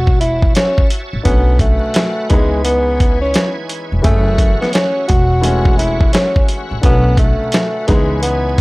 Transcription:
Already playing: upright bass E1, tenor saxophone F#4, tonewheel organ F#4 C#5 E5 A5
0.07 kick
0.20 tenor saxophone E4, closed hi-hat
0.42 kick
0.55 tenor saxophone C#4, snare, closed hi-hat
0.78 kick
0.90 closed hi-hat
1.13 upright bass A1
1.23 upright bass B1, upright piano D3 F#3 A3 C#4, tenor saxophone B3, tonewheel organ F#4 B4 F#5, kick, closed hi-hat
1.59 tenor saxophone A3, kick, closed hi-hat
1.94 snare, closed hi-hat
2.29 upright bass C#2, tonewheel organ E3 C#5 G#5, upright piano E3 G#3 B3 D#4, tenor saxophone G#3, kick, closed hi-hat
2.64 tenor saxophone B3, closed hi-hat
3.00 kick, closed hi-hat
3.21 tenor saxophone C#4
3.34 snare, closed hi-hat
3.69 closed hi-hat
3.92 upright bass E1
4.02 upright bass F#1, upright piano E3 A3 C#4 G#4, tenor saxophone A3, kick, closed hi-hat
4.06 tonewheel organ F#4 E5 F#5
4.38 kick, closed hi-hat
4.61 tenor saxophone B3, snare
4.73 tenor saxophone C#4, snare, closed hi-hat
5.08 upright bass E1, tenor saxophone F#4, kick, closed hi-hat
5.41 upright piano E3 G#3 A3 C#4, closed hi-hat
5.65 kick
5.78 tenor saxophone E4, closed hi-hat
6.01 kick
6.13 tenor saxophone C#4, snare, closed hi-hat
6.36 kick
6.48 closed hi-hat
6.71 upright bass A1
6.81 upright bass B1, upright piano D3 F#3 A3 C#4, tenor saxophone B3, tonewheel organ A4 B4, kick, closed hi-hat
7.17 tenor saxophone A3, kick, closed hi-hat
7.52 snare, closed hi-hat
7.87 upright bass C#2, tonewheel organ E3 C#5 G#5, upright piano E3 G#3 B3 D#4, tenor saxophone G#3, kick, snare, closed hi-hat
8.22 tenor saxophone B3, closed hi-hat

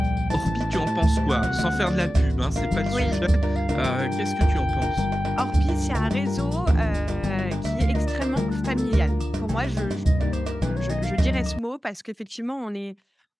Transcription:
Already playing: fingered electric bass A#1, nylon-string guitar G3 D#4 A#4 D5, clarinet G5
0.04 pandeiro, maracas
0.17 pandeiro
0.30 nylon-string guitar E4 G4 C5, clarinet A5, pandeiro, tamborim, maracas
0.45 fingered electric bass A1, nylon-string guitar A3, pandeiro, maracas, surdo
0.61 pandeiro, tamborim, maracas
0.73 nylon-string guitar E4 G4 C5, clarinet A5, pandeiro, tamborim, maracas
0.85 fingered electric bass A2, pandeiro, tamborim, maracas
1.01 fingered electric bass A2, nylon-string guitar E3, pandeiro, maracas, surdo
1.16 nylon-string guitar E4 G4 C5, pandeiro, tamborim, maracas
1.29 clarinet F#5, pandeiro, maracas
1.42 fingered electric bass C2, nylon-string guitar A3 C4 F#4, pandeiro, tamborim, maracas
1.58 fingered electric bass D2, nylon-string guitar D3, pandeiro, tamborim, maracas, surdo
1.73 nylon-string guitar A3 C4 F#4, pandeiro, maracas
1.86 clarinet D5, pandeiro, maracas
2.00 pandeiro, maracas
2.14 fingered electric bass A1, nylon-string guitar A2 A3 C4 F#4, pandeiro, tamborim, maracas, surdo
2.30 pandeiro, maracas
2.42 pandeiro
2.56 nylon-string guitar D4 F4 A#4, clarinet F5, pandeiro, tamborim, maracas
2.71 fingered electric bass G1, nylon-string guitar G3, pandeiro, maracas, surdo
2.86 pandeiro, tamborim, maracas
2.99 nylon-string guitar D4 F4 A#4, clarinet F5, pandeiro, tamborim, surdo
3.12 fingered electric bass G2, clarinet D5, pandeiro, tamborim, maracas
3.28 fingered electric bass G2, nylon-string guitar D3, pandeiro, maracas, surdo
3.42 nylon-string guitar D4 F4 A#4, pandeiro, tamborim, maracas
3.56 clarinet F5, pandeiro
3.69 fingered electric bass D2, nylon-string guitar D4 F4 A#4, pandeiro, tamborim, maracas
3.84 fingered electric bass G2, nylon-string guitar G3, clarinet G5, pandeiro, tamborim, maracas, surdo
3.99 nylon-string guitar D4 F4 A#4, pandeiro, maracas
4.12 pandeiro, maracas
4.26 pandeiro, maracas
4.40 fingered electric bass G1, nylon-string guitar D3 D4 F4 A#4, pandeiro, tamborim, maracas, surdo
4.56 pandeiro, maracas
4.69 pandeiro
4.82 nylon-string guitar D4 F4 A#4, pandeiro, tamborim, maracas
4.97 fingered electric bass G1, nylon-string guitar G3 D4 F4 A#4, pandeiro, maracas, surdo
5.12 pandeiro, tamborim, maracas
5.25 nylon-string guitar D4 F4 A#4, pandeiro, tamborim
5.38 fingered electric bass G2, pandeiro, tamborim, maracas
5.53 fingered electric bass G2, nylon-string guitar D3, pandeiro, maracas, surdo
5.68 nylon-string guitar D4 F4 A#4, pandeiro, tamborim, maracas
5.82 pandeiro, maracas
5.94 fingered electric bass D2, nylon-string guitar D4 F4 A#4, pandeiro, tamborim, maracas
6.10 fingered electric bass G2, nylon-string guitar G3, pandeiro, tamborim, maracas, surdo
6.25 nylon-string guitar D4 F4 A#4, pandeiro, maracas
6.37 fingered electric bass A#1, pandeiro, maracas
6.52 pandeiro, maracas
6.66 fingered electric bass A1, nylon-string guitar D3 D4 F4 A#4, pandeiro, tamborim, maracas, surdo
6.82 pandeiro, maracas
6.94 fingered electric bass G1, pandeiro, maracas
7.08 nylon-string guitar D4 F4 A#4, pandeiro, tamborim, maracas
7.23 fingered electric bass G1, nylon-string guitar G3, pandeiro, low agogo, maracas, surdo
7.39 pandeiro, tamborim, maracas
7.51 nylon-string guitar D4 F4 A#4, pandeiro, tamborim, low agogo, maracas
7.64 fingered electric bass D2, clarinet E5, pandeiro, tamborim, maracas
7.79 fingered electric bass D2, nylon-string guitar D3, clarinet F5, pandeiro, maracas, surdo
7.94 nylon-string guitar D4 F4 A#4, clarinet D#5, pandeiro, tamborim, maracas
8.07 clarinet D5, pandeiro, high agogo, maracas
8.21 clarinet C5, pandeiro, tamborim, high agogo, maracas
8.36 fingered electric bass D2, nylon-string guitar G3 D4 F4 A#4, clarinet A#4, pandeiro, tamborim, low agogo, maracas, surdo
8.50 clarinet D4, pandeiro, maracas
8.63 nylon-string guitar D4 F4 A#4, clarinet F4, pandeiro, low agogo, maracas
8.78 clarinet A4, pandeiro, maracas
8.92 fingered electric bass D2, nylon-string guitar D3, clarinet A#4, pandeiro, tamborim, maracas, surdo
9.07 nylon-string guitar D4 F4 A#4, pandeiro, maracas
9.21 pandeiro, high agogo, maracas
9.33 fingered electric bass G2, pandeiro, tamborim, maracas
9.49 fingered electric bass C2, nylon-string guitar C3 A#3 D#4 G4, pandeiro, low agogo, maracas, surdo
9.64 pandeiro, tamborim, maracas
9.77 nylon-string guitar A#3 D#4 G4, pandeiro, tamborim, low agogo, maracas
9.90 fingered electric bass G2, pandeiro, tamborim, maracas
10.05 fingered electric bass C2, nylon-string guitar G2, clarinet D#5, pandeiro, maracas, surdo
10.20 nylon-string guitar A#3 D#4 G4, clarinet D5, pandeiro, tamborim, maracas
10.33 clarinet C5, pandeiro, high agogo, maracas
10.46 clarinet A#4, pandeiro, tamborim, high agogo, maracas
10.62 fingered electric bass B1, nylon-string guitar B2 D#3 A3 C#4, clarinet B4, pandeiro, tamborim, low agogo, maracas, surdo
10.77 clarinet C#5, pandeiro, maracas
10.90 clarinet D#5, pandeiro, low agogo, maracas
11.03 clarinet F5, pandeiro, maracas
11.18 fingered electric bass F#2, nylon-string guitar F#2 D#3 A3 C#4, clarinet D#5, pandeiro, tamborim, maracas, surdo
11.33 pandeiro, maracas
11.46 pandeiro, high agogo, maracas

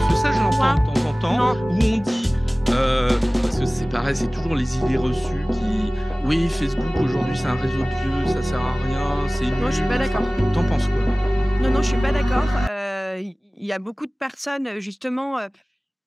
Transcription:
Already playing: hammered dulcimer A4
0.03 hammered dulcimer B4
0.09 upright bass A1, upright piano G3 C4 A4, hammered dulcimer A4, kick, closed hi-hat
0.35 snare
0.52 closed hi-hat
0.77 kick
0.95 snare, closed hi-hat
1.39 upright piano G3 C4 A4
1.81 kick, closed hi-hat
2.07 snare
2.24 upright bass E1, closed hi-hat
2.48 closed hi-hat
2.66 snare, closed hi-hat
3.10 upright bass G1, snare, closed hi-hat
3.22 snare, closed hi-hat
3.34 snare, closed hi-hat
3.43 snare, closed hi-hat
3.52 upright bass E1, upright piano E3 G3 F#4, string section G3 F#4, synth texture F#5, closed hi-hat
3.95 closed hi-hat
4.20 snare
4.38 closed hi-hat
4.81 upright piano E3 G3 F#4, open hi-hat
5.24 closed hi-hat
5.49 snare
5.67 closed hi-hat
6.10 closed hi-hat
6.34 closed hi-hat
6.52 closed hi-hat
6.78 snare
6.94 upright bass E1, upright piano E3 G3 F#4, closed hi-hat
7.21 snare
7.39 closed hi-hat
7.80 closed hi-hat
8.24 upright piano E3 G3 F#4, closed hi-hat
8.48 closed hi-hat
8.66 closed hi-hat
9.10 closed hi-hat
9.34 closed hi-hat
9.52 closed hi-hat
9.95 closed hi-hat
10.20 snare
10.37 upright bass G1, upright piano B2 G3 F#4, closed hi-hat, riser
10.81 closed hi-hat
11.07 snare
11.24 closed hi-hat
11.67 upright piano B2 G3 F#4, open hi-hat
12.09 closed hi-hat
12.36 snare
12.52 closed hi-hat

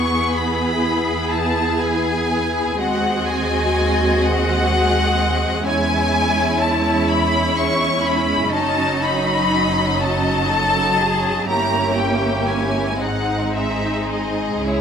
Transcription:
Already playing: double bass section E2, viola section B3 E4, cello section G#4, violin section G#4 B4 C#6
0.35 violin section B5
1.32 violin section A5
1.81 violin section G#5
2.78 double bass section D#2, viola section G#3 C4, cello section F#4, violin section D#5 F#5
3.29 violin section G#5
4.23 violin section F#5
5.65 double bass section E2, viola section C#4, violin section E4 C#5 G#5, cello section E4
6.61 violin section A5
7.09 violin section B5
7.58 violin section C#6
8.07 violin section B5
8.52 double bass section F#1, viola section F#3, violin section D#4 D#5 A5, cello section D#4
9.03 violin section B5
9.99 cello section C#4, violin section A5
10.49 cello section A4
10.99 cello section G#4
11.49 double bass section G1, viola section A#3 C#4, violin section E4 C#5 A#5, cello section G4
11.98 violin section G5
12.49 violin section G#5
13.00 double bass section G#1, viola section G#3 C4, cello section D#4, violin section D#4 G#4 F#5
13.56 violin section E5
14.11 violin section D#5
14.65 double bass section C#2, viola section C#4, cello section E4, violin section E4 C#5

